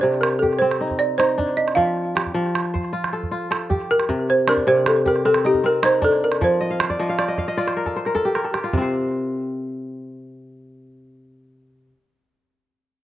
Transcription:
0.00 1.82 C3 medium
0.00 0.87 D4 medium
0.00 0.68 F4 medium
0.00 0.42 G4 medium
0.00 0.19 A4 medium
0.00 0.22 C5 medium
0.21 0.42 A#4 medium
0.21 calabash click medium
0.39 1.84 G4 medium
0.39 0.60 A4 medium
0.43 calabash thump medium
0.53 calabash click soft
0.59 2.42 C4 medium
0.59 1.00 C5 medium
0.71 calabash click soft
0.81 1.19 D#4 medium
0.91 calabash thump soft
0.99 1.19 D5 loud
1.18 2.81 D#4 medium
1.18 1.54 C5 medium
1.18 calabash click medium
1.38 3.06 D4 medium
1.38 calabash thump medium
1.57 1.77 D#5 loud
1.68 calabash click soft
1.75 2.33 F3 medium
1.75 2.30 F5 medium
1.75 calabash thump medium
1.75 calabash click soft
2.15 3.57 G4 medium
2.15 calabash click medium
2.26 calabash thump soft
2.34 4.14 F3 medium
2.55 calabash click medium
2.65 calabash click soft
2.74 3.93 C5 medium
2.74 calabash thump medium
2.84 calabash click soft
2.93 3.31 F4 medium
3.04 calabash click soft
3.13 3.50 A4 medium
3.23 calabash thump soft
3.31 4.83 F4 medium
3.51 4.82 A4 medium
3.51 calabash click medium
3.70 5.05 G4 medium
3.70 calabash thump medium
3.91 4.30 A#4 loud
4.00 calabash click soft
4.09 4.66 C3 medium
4.09 calabash thump medium
4.09 calabash click soft
4.30 4.49 C5 medium
4.47 5.51 D4 medium
4.47 4.68 A#4 loud
4.47 calabash click medium
4.57 calabash thump soft
4.67 6.46 C3 medium
4.67 4.85 C5 medium
4.86 5.05 A4 medium
4.86 calabash click medium
4.97 calabash click soft
5.06 6.47 G4 medium
5.06 5.27 A#4 medium
5.06 calabash thump medium
5.16 calabash click soft
5.25 5.63 C4 medium
5.25 5.45 A4 loud
5.34 calabash click medium
5.45 5.82 D#4 medium
5.45 5.65 G4 medium
5.54 calabash thump soft
5.64 7.44 C4 medium
5.64 5.83 A#4 medium
5.83 6.96 D#4 medium
5.83 6.04 C5 loud
5.83 calabash click medium
6.02 6.67 D4 medium
6.02 6.21 A4 medium
6.02 calabash thump medium
6.24 6.43 A#4 medium
6.32 calabash click soft
6.41 6.98 F3 medium
6.41 8.32 C5 medium
6.41 calabash thump medium
6.61 6.96 D#5 medium
6.70 7.09 F5 medium
6.80 7.67 C5 medium
6.80 calabash click medium
6.90 7.18 D5 medium
6.90 calabash thump soft
6.99 8.78 F3 medium
6.99 7.25 D#5 medium
6.99 calabash click soft
7.09 7.38 F5 medium
7.19 7.54 D5 medium
7.19 calabash click medium
7.28 7.47 D#5 medium
7.28 calabash click soft
7.38 8.38 F5 medium
7.38 calabash thump medium
7.38 calabash click soft
7.48 8.55 D#5 medium
7.57 8.63 F4 medium
7.57 8.68 D5 medium
7.57 calabash click soft
7.67 7.96 C5 medium
7.67 calabash click soft
7.77 8.06 A#4 medium
7.86 8.12 A4 medium
7.86 calabash thump soft
7.96 8.81 C5 medium
8.05 8.34 A#4 medium
8.05 calabash click soft
8.15 8.44 A4 medium
8.15 calabash thump soft
8.25 8.53 G4 medium
8.35 9.62 A#4 medium
8.35 calabash click soft
8.44 9.76 A4 medium
8.54 9.95 G4 medium
8.54 calabash click soft
8.64 10.15 F4 medium
8.73 11.91 C3 medium
8.73 calabash thump medium
8.77 11.95 C4 medium
8.77 11.99 C5 medium

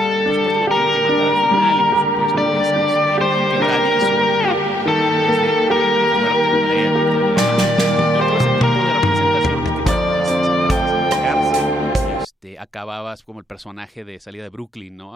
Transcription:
0.00 4.82 D3 medium
0.00 1.50 G3 soft
0.00 4.82 G3 medium
0.00 9.83 A#3 medium
0.00 9.83 G4 medium
0.00 0.65 A4 medium
0.26 1.08 D4 soft
0.67 1.91 G4 soft
0.67 2.37 A#4 medium
1.09 2.72 D4 soft
1.51 3.14 G3 soft
1.92 3.16 G4 soft
2.34 4.81 D3 soft
2.34 3.16 D5 medium
2.76 3.58 D4 soft
3.18 4.43 G4 soft
3.18 3.63 C5 medium
3.60 4.81 D4 soft
3.60 4.51 A#4 medium
4.02 4.83 G3 soft
4.44 4.85 G4 soft
4.85 6.51 D#3 soft
4.85 9.83 D#3 medium
4.85 9.83 G3 medium
4.85 5.66 A4 medium
5.28 6.10 A#3 soft
5.70 6.94 G4 soft
5.70 7.42 A#4 medium
6.11 7.74 A#3 soft
6.53 8.16 D#3 soft
6.95 8.18 G4 soft
7.36 9.83 A#2 medium
7.36 8.21 D5 medium
7.36 snare soft
7.58 snare soft
7.78 8.58 A#3 soft
7.78 snare soft
7.99 high tom soft
8.19 9.44 G4 soft
8.19 8.59 C5 medium
8.40 mid tom medium
8.60 9.82 A#3 soft
8.60 9.52 A#4 medium
8.60 mid tom medium
9.03 9.84 D#3 soft
9.03 mid tom medium
9.45 9.86 G4 soft
9.45 floor tom medium
9.66 floor tom medium
9.86 10.66 F2 medium
9.86 12.25 D3 medium
9.86 12.25 F3 medium
9.86 12.25 A3 medium
9.86 12.25 C4 medium
9.86 12.25 F4 medium
9.86 10.74 D5 medium
9.86 kick medium
9.86 closed hi-hat medium
10.28 11.91 C4 soft
10.28 closed hi-hat soft
10.69 11.09 F2 medium
10.69 11.51 A4 soft
10.69 12.25 G5 medium
10.69 kick medium
10.69 closed hi-hat medium
11.11 11.91 D2 medium
11.11 11.93 C5 soft
11.11 cross-stick medium
11.11 closed hi-hat medium
11.53 12.25 A4 soft
11.53 closed hi-hat soft
11.95 12.25 C2 medium
11.95 12.25 C5 soft
11.95 kick medium
11.95 closed hi-hat medium

